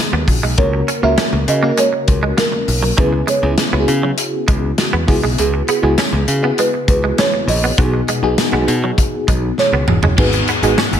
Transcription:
Already playing: C#3 B3 D#4 F#4 G#4
0.13 D#2 B3
0.28 A#1, muted clean electric guitar stroke, kick, open hi-hat
0.43 B1 G#3
0.58 C#2 C#3 A#3 C#4 F#4 A#4 C#5, kick, closed hi-hat
0.73 muted clean electric guitar stroke
0.88 C#4, closed hi-hat
1.02 C#2 A#3 C#4 F#4 A#4 E5
1.18 C#4, snare, closed hi-hat
1.33 C#2, muted clean electric guitar stroke
1.48 C#3 D#5, closed hi-hat
1.63 A#3 C#4 F#4 A#4
1.78 G#3 C#5, closed hi-hat
1.93 muted clean electric guitar stroke
2.08 C#2, kick, closed hi-hat
2.23 G#3
2.37 A#3 A#4, snare, closed hi-hat
2.52 muted clean electric guitar stroke
2.68 B1, open hi-hat
2.83 F#3
2.98 C#2 C#3 F#3 B3 C#4 E4 G#4 B4, kick, closed hi-hat
3.13 muted clean electric guitar stroke
3.27 G#3 C#5, closed hi-hat
3.42 C#2 B3 C#4 E4 G#4
3.58 snare, closed hi-hat
3.72 C#2 B3 C#4 E4 F#4
3.80 G#4
3.88 C#3, muted clean electric guitar stroke, closed hi-hat
4.03 F#3
4.18 closed hi-hat
4.48 C#2 G#3, kick, closed hi-hat
4.78 F#4, snare, closed hi-hat
4.93 E2 B3
5.07 C#2 C#3 B3 E4 F#4 G#4, muted clean electric guitar stroke, kick, open hi-hat
5.23 B1 G#3
5.38 C#2 G#4, closed hi-hat
5.54 muted clean electric guitar stroke
5.68 B3 G#4, closed hi-hat
5.82 C#2 G#3 B3 E4 F#4 G#4
5.98 C#4, snare, closed hi-hat, tambourine
6.13 C#2, muted clean electric guitar stroke
6.28 C#3, closed hi-hat
6.43 B3 E4 F#4 G#4
6.58 G#3 B4, closed hi-hat
6.74 muted clean electric guitar stroke
6.88 C#2 B4, kick, closed hi-hat
7.04 G#3
7.18 C#4 C#5, snare, closed hi-hat, tambourine
7.34 muted clean electric guitar stroke
7.47 A#1 D#5, open hi-hat
7.64 B3
7.78 B1 B2 B3 D#4 F#4 G#4, kick, closed hi-hat
7.94 muted clean electric guitar stroke
8.08 G#3, closed hi-hat
8.23 B1 B3 D#4 F#4 G#4
8.38 snare, closed hi-hat, tambourine
8.52 B1 B3 D#4 F#4 G#4
8.68 B2, muted clean electric guitar stroke, closed hi-hat
8.84 F#3
8.98 kick, closed hi-hat
9.28 B1 G#3, kick, closed hi-hat
9.58 C#5, snare
9.73 C#2 B3
9.87 E1, muted clean electric guitar stroke, mid tom
10.02 F#1 G#3, floor tom
10.17 G#1 G#2 D#3 G#3 B3 D#4 F#4 G#4 B4, kick, crash
10.33 muted clean electric guitar stroke, closed hi-hat
10.48 D#3 G#3 B3, closed hi-hat
10.62 G#1 G#3 B3 D#4 F#4 G#4, closed hi-hat
10.78 C#4, snare, tambourine
10.93 G#1, muted clean electric guitar stroke, closed hi-hat

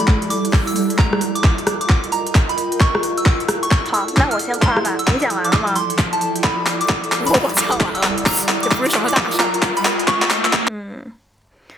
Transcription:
Already playing: G3 E4 A4 D5
0.00 B5
0.08 kick, clap
0.22 closed hi-hat
0.30 D6, open hi-hat
0.45 closed hi-hat
0.53 kick, clap
0.67 E6, closed hi-hat
0.76 open hi-hat
0.90 closed hi-hat
0.98 F4 A#5, kick, clap
1.13 cross-stick
1.21 D#5, open hi-hat
1.35 A#4 D6, closed hi-hat
1.44 kick, clap
1.58 closed hi-hat
1.67 cross-stick, open hi-hat
1.81 D6, closed hi-hat
1.89 kick, clap
2.04 closed hi-hat
2.12 A#5, open hi-hat
2.27 closed hi-hat
2.35 kick, clap, open hi-hat
2.49 B5, closed hi-hat
2.58 E4, open hi-hat
2.66 A4
2.72 closed hi-hat
2.80 C#6, kick, clap
2.95 cross-stick
3.03 open hi-hat
3.18 E6, closed hi-hat
3.26 kick, clap
3.40 D5, closed hi-hat
3.48 cross-stick, open hi-hat
3.63 C#6, closed hi-hat
3.71 kick, clap
3.86 closed hi-hat
3.94 E6, open hi-hat
4.08 closed hi-hat
4.17 kick, clap
4.31 F6, closed hi-hat
4.39 F3, open hi-hat
4.54 closed hi-hat
4.62 C6, kick, clap
4.77 cross-stick
4.85 open hi-hat
4.99 E6, closed hi-hat
5.07 kick, clap
5.14 G5
5.22 closed hi-hat
5.30 open hi-hat
5.45 D6, closed hi-hat
5.53 kick, clap
5.67 closed hi-hat
5.76 C6, open hi-hat
5.90 closed hi-hat
5.98 kick, clap, open hi-hat
6.13 A5, closed hi-hat
6.21 open hi-hat
6.36 closed hi-hat
6.44 G3 B5, kick, clap, riser
6.66 clap, open hi-hat
6.81 D6, closed hi-hat
6.89 kick, clap
7.04 closed hi-hat
7.12 clap, open hi-hat
7.26 B5, closed hi-hat
7.35 kick, clap
7.49 closed hi-hat
7.58 D6, clap, open hi-hat
7.72 closed hi-hat
7.80 kick, clap
7.95 E6, closed hi-hat
8.03 clap, open hi-hat
8.18 closed hi-hat
8.26 F4 A#5, kick, clap
8.49 clap, open hi-hat
8.57 A#4
8.63 D6, closed hi-hat
8.71 kick, clap
8.86 closed hi-hat
8.94 clap, open hi-hat
9.08 D6, closed hi-hat
9.17 kick, clap
9.31 closed hi-hat
9.40 A#5, clap, open hi-hat
9.54 closed hi-hat
9.62 kick, clap, open hi-hat
9.77 B5, closed hi-hat
9.85 E4, clap, open hi-hat
9.99 closed hi-hat
10.08 C#6, kick, clap
10.22 clap
10.30 A4 D5, clap, open hi-hat
10.45 E6, clap, closed hi-hat
10.53 kick, clap

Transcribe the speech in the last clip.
嗯嗯，好，那我先夸吧。你讲完了吗？我我讲完了，也不是什么大事儿。嗯。